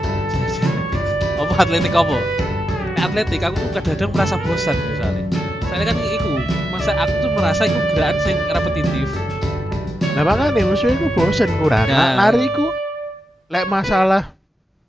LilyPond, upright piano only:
<<
  \new Staff \with { instrumentName = "Upright piano" } { \time 4/4 \key g \lydian \tempo 4 = 102 <d' fis' g' b'>8 <d' fis' g' b'>8 <d' fis' g' b'>8 <d' fis' g' b'>8 <d' fis' g' b'>8 <d' fis' g' b'>8 <d' fis' g' b'>8 <d' fis' g' b'>8 | <d' fis' g' b'>8 <d' fis' g' cis''>8 <d' fis' g' b'>8 <d' fis' g' b'>8 <d' fis' g' a'>8 <d' fis' g' cis''>8 <d' fis' g' b'>8 <d' fis' g' b'>8 | <d' fis' a' cis''>8 <d' fis' a' d''>8 <d' fis' a' cis''>8 <d' fis' a' b'>8 <d' fis' a' d''>8 <d' fis' a' e''>8 <d' fis' a' b'>8 <d' fis' a' cis''>8 | <d' fis' a' d''>8 <d' fis' a' d''>8 <d' fis' a' cis''>8 <d' fis' a' cis''>8 <d' fis' a' cis''>8 <d' fis' a' cis''>8 <d' fis' a' cis''>8 <d' fis' a' cis''>8 |
<d' fis' g' b'>8 <d' fis' g' b'>8 <d' fis' g' d''>8 <d' fis' g' b'>8 <d' fis' g' d''>8 <d' fis' g' b'>8 <d' fis' g' b'>8 <d' fis' g' b'>8 | r1 | }
  \new Staff \with { instrumentName = "Upright piano" } { \clef bass \time 4/4 \key g \lydian g,4. r2 r8 | g,4. r2 r8 | d4. r2 r8 | d4. r2 r8 |
g,4. r2 r8 | r1 | }
>>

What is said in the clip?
jangan atletik. Apa atletik apa? Lek atletik aku ku kadang-kadang merasa bosan ya soalnya. Soalnya kan iku, masa aku tuh merasa iku gerakan sing repetitif. Lah makanya musuhnya ku bosen kurang Nah. lari ku lek masalah